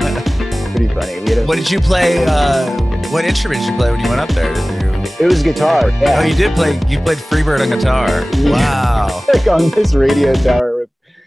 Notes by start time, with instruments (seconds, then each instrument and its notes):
Already playing: violin section G3 A#3 F4 A4
0.00 fingered electric bass G1, tine electric piano G3 A#3 F4 A4, clean electric guitar A#3 F4 G4 A4, open hi-hat
0.15 cross-stick
0.26 fingered electric bass E2, kick, snare
0.40 clean electric guitar A#3 F4 G4 A4
0.52 fingered electric bass G1, open hi-hat
0.66 fingered electric bass G2, cross-stick
0.76 fingered electric bass D2, violin section D4 C5, kick
0.90 fingered electric bass C2, muted clean electric guitar stroke
1.01 muted clean electric guitar stroke, open hi-hat
1.16 muted clean electric guitar stroke
1.27 kick, snare
1.52 tine electric piano F3 C4 E4 G4, open hi-hat
1.66 cross-stick
1.78 fingered electric bass A1, kick
2.02 tine electric piano F3 C4 E4 A4, clean electric guitar C4 E4 F4 G4, open hi-hat
2.17 fingered electric bass D2, tine electric piano F3 C4 G4 E5, cross-stick
2.27 kick, snare
2.41 clean electric guitar C4 E4 F4 G4
2.53 open hi-hat
2.67 tine electric piano G3 A#3 F4 A5, cross-stick
2.79 fingered electric bass G1, violin section G3 A#3 A5, kick
2.92 fingered electric bass F2, muted clean electric guitar stroke
3.04 muted clean electric guitar stroke, open hi-hat
3.18 muted clean electric guitar stroke
3.28 kick, snare
3.54 tine electric piano G3 A#3 F4 A5, open hi-hat
3.68 cross-stick
3.80 fingered electric bass G2, kick
4.04 fingered electric bass G1, tine electric piano G3 A#3 F4 A4, clean electric guitar A#3 F4 G4 A4, open hi-hat
4.19 cross-stick
4.29 fingered electric bass E2, kick, snare
4.43 clean electric guitar A#3 F4 G4 A4
4.55 fingered electric bass G1, open hi-hat
4.69 fingered electric bass G2, cross-stick
4.80 fingered electric bass A#1, violin section A#3 F4 G4 D5, kick
4.94 fingered electric bass G2, muted clean electric guitar stroke
5.04 muted clean electric guitar stroke, open hi-hat
5.19 muted clean electric guitar stroke
5.30 kick, snare
5.55 tine electric piano G3 D4 F4 A#4, open hi-hat
5.70 cross-stick
5.81 fingered electric bass A#2, kick
6.06 fingered electric bass D2, clean electric guitar D4 F4 G4 A#4, open hi-hat
6.20 fingered electric bass A#2, tine electric piano G3 D4 F4 A#4, cross-stick
6.31 fingered electric bass A#1, kick, snare
6.45 fingered electric bass A#1, clean electric guitar D4 F4 G4 A#4
6.56 fingered electric bass F2, tine electric piano G3 D4 F4 A#4, open hi-hat
6.71 cross-stick
6.82 fingered electric bass G1, violin section G3 A#3 A4, kick
6.95 fingered electric bass F2, muted clean electric guitar stroke
7.07 muted clean electric guitar stroke, open hi-hat
7.21 muted clean electric guitar stroke
7.31 kick, snare
7.57 tine electric piano G3 A#3 F4 A4, open hi-hat
7.72 cross-stick
7.83 fingered electric bass G2, kick
8.07 fingered electric bass G1, tine electric piano G3 A#3 F4 A4, clean electric guitar A#3 F4 G4 A4, open hi-hat
8.22 cross-stick
8.33 fingered electric bass E2, kick, snare
8.46 clean electric guitar A#3 F4 G4 A#4
8.58 fingered electric bass G1, open hi-hat
8.72 fingered electric bass G2, cross-stick
8.84 fingered electric bass D2, violin section D4 C5, kick
8.97 fingered electric bass C2, muted clean electric guitar stroke
9.08 muted clean electric guitar stroke, open hi-hat
9.22 muted clean electric guitar stroke
9.33 kick, snare
9.58 tine electric piano F3 C4 E4 G4, open hi-hat
9.73 cross-stick
9.84 fingered electric bass A1, kick
10.09 fingered electric bass G2, tine electric piano F3 C4 E4 A4, clean electric guitar C4 E4 F4 A4, open hi-hat
10.23 fingered electric bass A1, tine electric piano F3 C4 G4 E5, cross-stick
10.34 fingered electric bass D2, kick, snare
10.48 fingered electric bass D2, clean electric guitar C4 E4 F4 G4